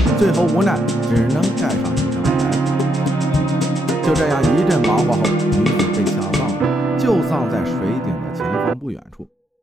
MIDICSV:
0, 0, Header, 1, 4, 480
1, 0, Start_track
1, 0, Key_signature, -2, "major"
1, 0, Tempo, 545455
1, 58, Time_signature, 4, 2, 24, 8
1, 7689, End_track
2, 0, Start_track
2, 0, Title_t, "Grand piano"
2, 0, Program_c, 0, 0
2, 49, Note_on_c, 0, 46, 70
2, 59, Note_on_c, 0, 57, 65
2, 69, Note_on_c, 0, 60, 62
2, 79, Note_on_c, 0, 62, 80
2, 206, Control_c, 0, 64, 127
2, 1938, Note_off_c, 0, 46, 0
2, 1943, Note_off_c, 0, 57, 0
2, 1948, Note_off_c, 0, 60, 0
2, 1953, Note_off_c, 0, 62, 0
2, 1970, Note_on_c, 0, 49, 69
2, 1981, Note_on_c, 0, 60, 65
2, 1988, Control_c, 0, 64, 0
2, 1991, Note_on_c, 0, 63, 66
2, 2001, Note_on_c, 0, 65, 80
2, 2131, Control_c, 0, 64, 127
2, 3401, Note_off_c, 0, 65, 0
2, 3427, Note_on_c, 0, 70, 64
2, 3431, Note_on_c, 0, 65, 54
2, 3541, Note_off_c, 0, 70, 0
2, 3544, Note_off_c, 0, 65, 0
2, 3552, Note_on_c, 0, 72, 70
2, 3558, Note_on_c, 0, 67, 63
2, 3776, Note_off_c, 0, 72, 0
2, 3779, Note_off_c, 0, 67, 0
2, 3792, Note_on_c, 0, 73, 63
2, 3797, Note_on_c, 0, 68, 52
2, 3859, Note_off_c, 0, 49, 0
2, 3865, Note_off_c, 0, 60, 0
2, 3869, Note_off_c, 0, 63, 0
2, 3892, Note_on_c, 0, 51, 73
2, 3902, Note_on_c, 0, 62, 65
2, 3912, Control_c, 0, 64, 0
2, 3912, Note_on_c, 0, 65, 68
2, 3923, Note_on_c, 0, 67, 81
2, 4016, Note_off_c, 0, 73, 0
2, 4018, Note_off_c, 0, 68, 0
2, 4052, Control_c, 0, 64, 127
2, 5780, Note_off_c, 0, 51, 0
2, 5785, Note_off_c, 0, 62, 0
2, 5790, Note_off_c, 0, 65, 0
2, 5795, Note_off_c, 0, 67, 0
2, 5810, Note_on_c, 0, 48, 74
2, 5821, Note_on_c, 0, 59, 67
2, 5828, Control_c, 0, 64, 0
2, 5831, Note_on_c, 0, 62, 67
2, 5841, Note_on_c, 0, 64, 80
2, 5962, Control_c, 0, 64, 127
2, 6995, Note_off_c, 0, 59, 0
2, 7000, Note_off_c, 0, 62, 0
2, 7006, Note_off_c, 0, 64, 0
2, 7390, Note_on_c, 0, 71, 68
2, 7395, Note_on_c, 0, 66, 56
2, 7496, Note_off_c, 0, 71, 0
2, 7499, Note_off_c, 0, 66, 0
2, 7506, Note_on_c, 0, 67, 69
2, 7512, Note_on_c, 0, 62, 58
2, 7621, Note_off_c, 0, 67, 0
2, 7624, Note_off_c, 0, 62, 0
2, 7632, Note_on_c, 0, 64, 67
2, 7637, Note_on_c, 0, 59, 55
2, 7689, Note_off_c, 0, 48, 0
2, 7689, Note_off_c, 0, 59, 0
2, 7689, Note_off_c, 0, 64, 0
2, 7689, End_track
3, 0, Start_track
3, 0, Title_t, "String section"
3, 0, Program_c, 1, 48
3, 57, Note_on_c, 1, 46, 77
3, 57, Note_on_c, 1, 50, 68
3, 57, Note_on_c, 1, 57, 69
3, 57, Note_on_c, 1, 60, 81
3, 1958, Note_off_c, 1, 50, 0
3, 1959, Note_off_c, 1, 46, 0
3, 1959, Note_off_c, 1, 57, 0
3, 1978, Note_on_c, 1, 49, 73
3, 1979, Note_on_c, 1, 53, 68
3, 1979, Note_on_c, 1, 63, 81
3, 3863, Note_off_c, 1, 60, 0
3, 3879, Note_off_c, 1, 49, 0
3, 3879, Note_off_c, 1, 53, 0
3, 3879, Note_off_c, 1, 63, 0
3, 3898, Note_on_c, 1, 51, 74
3, 3898, Note_on_c, 1, 62, 68
3, 3898, Note_on_c, 1, 65, 84
3, 3899, Note_on_c, 1, 55, 72
3, 5799, Note_off_c, 1, 51, 0
3, 5799, Note_off_c, 1, 55, 0
3, 5799, Note_off_c, 1, 65, 0
3, 5817, Note_on_c, 1, 48, 74
3, 5817, Note_on_c, 1, 52, 72
3, 5817, Note_on_c, 1, 59, 71
3, 7689, Note_off_c, 1, 48, 0
3, 7689, Note_off_c, 1, 52, 0
3, 7689, Note_off_c, 1, 59, 0
3, 7689, Note_off_c, 1, 62, 0
3, 7689, End_track
4, 0, Start_track
4, 0, Title_t, "Drums"
4, 58, Note_on_c, 9, 82, 64
4, 60, Note_on_c, 9, 64, 66
4, 146, Note_off_c, 9, 82, 0
4, 148, Note_off_c, 9, 64, 0
4, 183, Note_on_c, 9, 82, 49
4, 271, Note_off_c, 9, 82, 0
4, 297, Note_on_c, 9, 82, 86
4, 385, Note_off_c, 9, 82, 0
4, 421, Note_on_c, 9, 82, 45
4, 509, Note_off_c, 9, 82, 0
4, 540, Note_on_c, 9, 60, 68
4, 540, Note_on_c, 9, 82, 63
4, 628, Note_off_c, 9, 60, 0
4, 628, Note_off_c, 9, 82, 0
4, 665, Note_on_c, 9, 82, 48
4, 753, Note_off_c, 9, 82, 0
4, 774, Note_on_c, 9, 61, 65
4, 777, Note_on_c, 9, 82, 86
4, 862, Note_off_c, 9, 61, 0
4, 865, Note_off_c, 9, 82, 0
4, 902, Note_on_c, 9, 82, 49
4, 990, Note_off_c, 9, 82, 0
4, 1018, Note_on_c, 9, 82, 57
4, 1019, Note_on_c, 9, 64, 73
4, 1106, Note_off_c, 9, 82, 0
4, 1107, Note_off_c, 9, 64, 0
4, 1141, Note_on_c, 9, 82, 47
4, 1229, Note_off_c, 9, 82, 0
4, 1258, Note_on_c, 9, 82, 94
4, 1260, Note_on_c, 9, 61, 70
4, 1346, Note_off_c, 9, 82, 0
4, 1348, Note_off_c, 9, 61, 0
4, 1383, Note_on_c, 9, 82, 58
4, 1471, Note_off_c, 9, 82, 0
4, 1493, Note_on_c, 9, 82, 69
4, 1499, Note_on_c, 9, 60, 68
4, 1581, Note_off_c, 9, 82, 0
4, 1587, Note_off_c, 9, 60, 0
4, 1626, Note_on_c, 9, 82, 49
4, 1714, Note_off_c, 9, 82, 0
4, 1732, Note_on_c, 9, 82, 83
4, 1736, Note_on_c, 9, 64, 69
4, 1820, Note_off_c, 9, 82, 0
4, 1824, Note_off_c, 9, 64, 0
4, 1861, Note_on_c, 9, 82, 54
4, 1949, Note_off_c, 9, 82, 0
4, 1977, Note_on_c, 9, 82, 68
4, 1980, Note_on_c, 9, 64, 63
4, 2065, Note_off_c, 9, 82, 0
4, 2068, Note_off_c, 9, 64, 0
4, 2102, Note_on_c, 9, 82, 48
4, 2190, Note_off_c, 9, 82, 0
4, 2217, Note_on_c, 9, 82, 85
4, 2305, Note_off_c, 9, 82, 0
4, 2341, Note_on_c, 9, 82, 45
4, 2429, Note_off_c, 9, 82, 0
4, 2460, Note_on_c, 9, 60, 65
4, 2460, Note_on_c, 9, 82, 66
4, 2548, Note_off_c, 9, 60, 0
4, 2548, Note_off_c, 9, 82, 0
4, 2585, Note_on_c, 9, 82, 48
4, 2673, Note_off_c, 9, 82, 0
4, 2693, Note_on_c, 9, 61, 67
4, 2698, Note_on_c, 9, 82, 84
4, 2781, Note_off_c, 9, 61, 0
4, 2786, Note_off_c, 9, 82, 0
4, 2822, Note_on_c, 9, 82, 51
4, 2910, Note_off_c, 9, 82, 0
4, 2938, Note_on_c, 9, 82, 59
4, 2939, Note_on_c, 9, 64, 79
4, 3026, Note_off_c, 9, 82, 0
4, 3027, Note_off_c, 9, 64, 0
4, 3061, Note_on_c, 9, 82, 46
4, 3149, Note_off_c, 9, 82, 0
4, 3179, Note_on_c, 9, 82, 91
4, 3181, Note_on_c, 9, 61, 72
4, 3267, Note_off_c, 9, 82, 0
4, 3269, Note_off_c, 9, 61, 0
4, 3304, Note_on_c, 9, 82, 59
4, 3392, Note_off_c, 9, 82, 0
4, 3414, Note_on_c, 9, 82, 68
4, 3420, Note_on_c, 9, 60, 72
4, 3502, Note_off_c, 9, 82, 0
4, 3508, Note_off_c, 9, 60, 0
4, 3548, Note_on_c, 9, 82, 50
4, 3636, Note_off_c, 9, 82, 0
4, 3653, Note_on_c, 9, 82, 89
4, 3657, Note_on_c, 9, 64, 69
4, 3741, Note_off_c, 9, 82, 0
4, 3745, Note_off_c, 9, 64, 0
4, 3783, Note_on_c, 9, 82, 52
4, 3871, Note_off_c, 9, 82, 0
4, 3899, Note_on_c, 9, 82, 68
4, 3901, Note_on_c, 9, 64, 67
4, 3987, Note_off_c, 9, 82, 0
4, 3989, Note_off_c, 9, 64, 0
4, 4024, Note_on_c, 9, 82, 50
4, 4112, Note_off_c, 9, 82, 0
4, 4139, Note_on_c, 9, 82, 90
4, 4227, Note_off_c, 9, 82, 0
4, 4262, Note_on_c, 9, 37, 88
4, 4262, Note_on_c, 9, 82, 45
4, 4350, Note_off_c, 9, 37, 0
4, 4350, Note_off_c, 9, 82, 0
4, 4380, Note_on_c, 9, 60, 67
4, 4381, Note_on_c, 9, 82, 67
4, 4468, Note_off_c, 9, 60, 0
4, 4469, Note_off_c, 9, 82, 0
4, 4506, Note_on_c, 9, 82, 51
4, 4594, Note_off_c, 9, 82, 0
4, 4615, Note_on_c, 9, 61, 66
4, 4617, Note_on_c, 9, 37, 86
4, 4618, Note_on_c, 9, 82, 84
4, 4703, Note_off_c, 9, 61, 0
4, 4705, Note_off_c, 9, 37, 0
4, 4706, Note_off_c, 9, 82, 0
4, 4744, Note_on_c, 9, 82, 52
4, 4832, Note_off_c, 9, 82, 0
4, 4859, Note_on_c, 9, 64, 77
4, 4859, Note_on_c, 9, 82, 58
4, 4947, Note_off_c, 9, 64, 0
4, 4947, Note_off_c, 9, 82, 0
4, 4983, Note_on_c, 9, 37, 87
4, 4983, Note_on_c, 9, 82, 47
4, 5071, Note_off_c, 9, 37, 0
4, 5071, Note_off_c, 9, 82, 0
4, 5099, Note_on_c, 9, 37, 88
4, 5099, Note_on_c, 9, 82, 96
4, 5101, Note_on_c, 9, 61, 75
4, 5187, Note_off_c, 9, 37, 0
4, 5187, Note_off_c, 9, 82, 0
4, 5189, Note_off_c, 9, 61, 0
4, 5224, Note_on_c, 9, 82, 61
4, 5312, Note_off_c, 9, 82, 0
4, 5335, Note_on_c, 9, 82, 72
4, 5340, Note_on_c, 9, 60, 71
4, 5423, Note_off_c, 9, 82, 0
4, 5428, Note_off_c, 9, 60, 0
4, 5467, Note_on_c, 9, 82, 51
4, 5555, Note_off_c, 9, 82, 0
4, 5573, Note_on_c, 9, 82, 89
4, 5577, Note_on_c, 9, 64, 68
4, 5578, Note_on_c, 9, 37, 88
4, 5661, Note_off_c, 9, 82, 0
4, 5665, Note_off_c, 9, 64, 0
4, 5666, Note_off_c, 9, 37, 0
4, 5703, Note_on_c, 9, 82, 55
4, 5791, Note_off_c, 9, 82, 0
4, 7689, End_track
0, 0, End_of_file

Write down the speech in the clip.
最后无奈只能盖上一张白布。就这样一阵忙活后，女子被下葬了，就葬在水井的前方不远处。